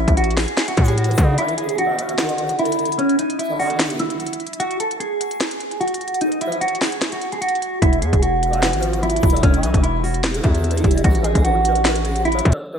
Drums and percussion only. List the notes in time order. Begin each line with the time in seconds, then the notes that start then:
0.08 kick, closed hi-hat
0.17 closed hi-hat
0.24 closed hi-hat
0.31 closed hi-hat
0.37 snare, clap, open hi-hat
0.48 closed hi-hat
0.57 snare, clap, closed hi-hat
0.68 closed hi-hat
0.77 kick, closed hi-hat
0.88 closed hi-hat
0.98 closed hi-hat
1.04 closed hi-hat
1.11 closed hi-hat
1.18 kick, closed hi-hat
1.38 closed hi-hat
1.48 closed hi-hat
1.58 closed hi-hat
1.69 closed hi-hat
1.78 closed hi-hat
1.99 closed hi-hat
2.09 closed hi-hat
2.18 snare, clap, closed hi-hat
2.29 closed hi-hat
2.38 closed hi-hat
2.49 closed hi-hat
2.59 closed hi-hat
2.65 closed hi-hat
2.72 closed hi-hat
2.79 closed hi-hat
2.85 closed hi-hat
2.92 closed hi-hat
2.99 closed hi-hat
3.09 closed hi-hat
3.19 closed hi-hat
3.30 closed hi-hat
3.39 closed hi-hat
3.60 open hi-hat
3.70 closed hi-hat
3.79 snare, clap, closed hi-hat
3.90 closed hi-hat
3.99 closed hi-hat
4.10 closed hi-hat
4.20 closed hi-hat
4.26 closed hi-hat
4.33 closed hi-hat
4.40 closed hi-hat
4.47 closed hi-hat
4.53 closed hi-hat
4.60 closed hi-hat
4.71 closed hi-hat
4.80 closed hi-hat
4.91 closed hi-hat
5.00 closed hi-hat
5.21 closed hi-hat
5.31 closed hi-hat
5.41 snare, clap, closed hi-hat
5.51 closed hi-hat
5.60 closed hi-hat
5.71 closed hi-hat
5.81 closed hi-hat
5.88 closed hi-hat
5.94 closed hi-hat
6.01 closed hi-hat
6.08 closed hi-hat
6.14 closed hi-hat
6.21 closed hi-hat
6.32 closed hi-hat
6.41 closed hi-hat
6.52 closed hi-hat
6.61 closed hi-hat
6.68 closed hi-hat
6.75 closed hi-hat
6.81 snare, clap, open hi-hat
6.92 closed hi-hat
7.01 snare, clap, closed hi-hat
7.12 closed hi-hat
7.21 closed hi-hat
7.32 closed hi-hat
7.42 closed hi-hat
7.49 closed hi-hat
7.55 closed hi-hat
7.62 closed hi-hat
7.82 kick, closed hi-hat
7.93 closed hi-hat
8.02 closed hi-hat
8.13 kick, closed hi-hat
8.23 closed hi-hat
8.43 closed hi-hat
8.53 closed hi-hat
8.63 snare, clap, closed hi-hat
8.73 closed hi-hat
8.82 closed hi-hat
8.93 closed hi-hat
9.03 closed hi-hat
9.10 closed hi-hat
9.16 closed hi-hat
9.23 kick, closed hi-hat
9.30 closed hi-hat
9.37 closed hi-hat
9.43 kick, closed hi-hat
9.54 closed hi-hat
9.63 closed hi-hat
9.74 kick, closed hi-hat
9.84 closed hi-hat
10.04 open hi-hat
10.14 closed hi-hat
10.24 snare, clap, closed hi-hat
10.34 closed hi-hat
10.44 kick, closed hi-hat
10.55 closed hi-hat
10.64 closed hi-hat
10.71 closed hi-hat
10.77 closed hi-hat
10.84 kick, closed hi-hat
10.91 closed hi-hat
10.98 closed hi-hat
11.04 kick, closed hi-hat
11.15 closed hi-hat
11.24 closed hi-hat
11.35 kick, closed hi-hat
11.45 closed hi-hat
11.65 closed hi-hat
11.75 closed hi-hat
11.85 snare, clap, closed hi-hat
11.95 closed hi-hat
12.05 closed hi-hat
12.16 closed hi-hat
12.25 closed hi-hat
12.32 closed hi-hat
12.39 closed hi-hat
12.45 kick, closed hi-hat